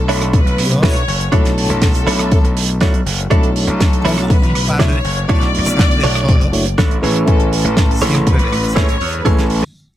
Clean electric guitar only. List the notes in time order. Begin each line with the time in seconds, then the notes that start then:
0.08 D4 E4 A4 C#5
0.71 muted clean electric guitar stroke
0.83 D4 E4 A4 B4
1.20 muted clean electric guitar stroke
1.32 D4 E4 A4 C#5
1.70 muted clean electric guitar stroke
1.82 muted clean electric guitar stroke
2.07 D4 E4 A4 C#5
2.69 muted clean electric guitar stroke
2.81 D4 E4 A4 C#5
3.19 muted clean electric guitar stroke
3.30 D4 E4 A4 C#5
3.67 muted clean electric guitar stroke
3.80 muted clean electric guitar stroke
4.05 D4 E4 A4 C#5
4.67 muted clean electric guitar stroke
4.79 D4 E4 A4 E5
5.17 muted clean electric guitar stroke
5.29 D4 E4 A4 C#5
5.66 muted clean electric guitar stroke
5.79 muted clean electric guitar stroke
6.03 D4 E4 A4 C#5
6.66 muted clean electric guitar stroke
6.78 D4 E4 A4 C#5
7.03 E4 G#4 A4 C#5
7.65 muted clean electric guitar stroke
7.77 muted clean electric guitar stroke
8.02 E4 G#4 A4 C#5
8.64 muted clean electric guitar stroke
8.76 E4 G#4 A4 C#5
9.13 muted clean electric guitar stroke
9.25 E4 G#4 A4 C#5